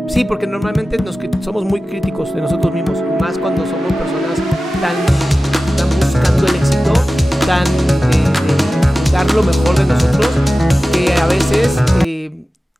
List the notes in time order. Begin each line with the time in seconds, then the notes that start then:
Already playing: B3 D#4 E4 G#4 D#5
0.16 high conga
0.62 high conga
0.75 low conga
0.99 high conga
1.33 C#4 E4 F#4 A4 E5, riser, high conga
1.70 high conga
2.03 high conga
2.50 high conga
2.63 low conga
2.86 high conga
3.20 high conga
3.57 high conga
3.90 high conga
4.37 high conga
4.51 low conga
4.74 high conga
5.08 C#2 C#3 B3 C#4 E4 G#4 C#5, kick, crash, ride, high conga, shaker
5.21 snare, shaker
5.31 kick, ride, shaker
5.44 snare, shaker
5.55 snare, clap, ride, shaker
5.67 snare, high conga, shaker
5.78 ride, shaker
5.91 snare, shaker
6.01 C#3, ride, shaker
6.15 B2, shaker
6.25 kick, ride, shaker
6.38 C#3, high conga, low conga, shaker
6.48 snare, clap, ride, shaker
6.62 C#3, shaker
6.72 G#3, ride, shaker
6.85 E3, shaker
6.95 C#3, kick, open hi-hat, high conga, shaker
7.08 snare, shaker
7.19 kick, ride, shaker
7.32 C#2, snare, shaker
7.42 snare, clap, ride, shaker
7.55 high conga, shaker
7.66 snare, ride, shaker
7.78 snare, shaker
7.89 C#3, ride, shaker
8.02 B2, shaker
8.12 F#2, kick, ride, shaker
8.25 C#3, high conga, low conga, shaker
8.36 clap, ride, shaker
8.49 C#3, snare, shaker
8.59 G#3, snare, ride, shaker
8.72 E3, ride, shaker
8.82 C#2 C#3 B4, kick, ride, high conga, shaker
8.96 snare, shaker
9.06 kick, ride, shaker
9.19 snare, shaker
9.29 snare, clap, ride, shaker
9.43 snare, high conga, shaker
9.53 ride, shaker
9.66 snare, shaker
9.76 C#3, ride, shaker
9.89 B2, shaker
10.00 kick, ride, shaker
10.13 C#3, high conga, low conga, shaker
10.23 snare, clap, ride, shaker
10.36 C#3, shaker
10.47 G#3, ride, shaker
10.60 E3, shaker
10.70 C#3, kick, open hi-hat, high conga, shaker
10.83 snare, shaker
10.93 snare, ride, shaker
11.06 C#2, snare, ride, shaker
11.17 snare, clap, ride, shaker
11.30 snare, ride, high conga, shaker
11.40 snare, ride, shaker
11.53 snare, ride, shaker
11.64 C#3, ride, shaker
11.77 B2, shaker
11.87 F#2 B2, kick, ride, shaker
12.00 F#3, kick, high conga, low conga, shaker